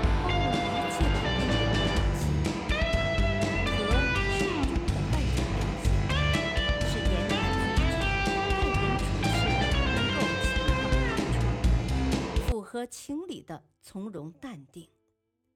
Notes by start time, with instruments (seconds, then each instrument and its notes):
0.02 fingered electric bass G1, overdriven electric guitar G2 D3, kick, open hi-hat
0.28 fingered electric bass G1, electric slide guitar F5
0.51 overdriven electric guitar G2 E3, snare, open hi-hat
0.75 overdriven electric guitar G2 E3
1.00 fingered electric bass G1, overdriven electric guitar G2 F3, kick, snare
1.14 snare
1.25 fingered electric bass B1, electric slide guitar D5
1.39 snare
1.48 fingered electric bass A1, overdriven electric guitar G2 E3, electric slide guitar D5, snare
1.73 fingered electric bass G1, overdriven electric guitar G2 E3, electric slide guitar D5, snare
1.86 snare
1.96 fingered electric bass G1, kick, ride
2.21 fingered electric bass D2, ride
2.45 snare, ride
2.69 electric slide guitar E5, kick, ride
2.82 kick
2.93 fingered electric bass G1, kick, ride
3.18 fingered electric bass G2, kick, ride
3.41 snare, ride
3.55 fingered electric bass F1
3.66 electric slide guitar D5, ride
3.91 fingered electric bass F1, electric slide guitar B4, kick, ride
4.15 fingered electric bass G1, electric slide guitar G4, ride
4.39 snare, ride
4.63 kick, ride
4.76 kick
4.88 fingered electric bass G1, kick, ride
5.13 fingered electric bass B1, ride
5.26 snare
5.37 snare, ride
5.50 fingered electric bass G1
5.61 ride
5.85 fingered electric bass G1, kick, ride
6.10 fingered electric bass D2, electric slide guitar D5, ride
6.33 electric slide guitar E5, snare, ride
6.56 electric slide guitar D5, kick, ride
6.69 kick
6.81 fingered electric bass G1, kick, ride
7.05 fingered electric bass G2, kick, ride
7.18 snare
7.29 electric slide guitar A4, snare, ride
7.43 fingered electric bass F1
7.53 ride
7.76 fingered electric bass F1, electric slide guitar E4, kick, ride
8.01 fingered electric bass G1, electric slide guitar G4, ride
8.26 snare, ride
8.50 kick, ride
8.62 kick, snare
8.74 fingered electric bass G1, kick, ride
8.98 fingered electric bass G1, ride
9.13 snare
9.23 fingered electric bass A1, electric slide guitar G5, snare, ride
9.35 electric slide guitar F5
9.47 fingered electric bass B1, electric slide guitar G5, snare
9.61 electric slide guitar D5, snare
9.71 fingered electric bass C2, electric slide guitar C#5, kick, ride
9.87 electric slide guitar C5
9.94 fingered electric bass G2, electric slide guitar A#4, ride
10.09 electric slide guitar C5
10.20 electric slide guitar C5, snare, ride
10.44 kick, ride
10.56 kick, snare
10.68 fingered electric bass C2, kick, ride
10.92 fingered electric bass C3, kick, ride
11.07 snare
11.17 snare, ride
11.29 fingered electric bass A#1
11.41 ride
11.64 fingered electric bass A#1, kick, ride
11.88 fingered electric bass C2, ride
12.12 snare, ride
12.36 kick, ride
12.48 kick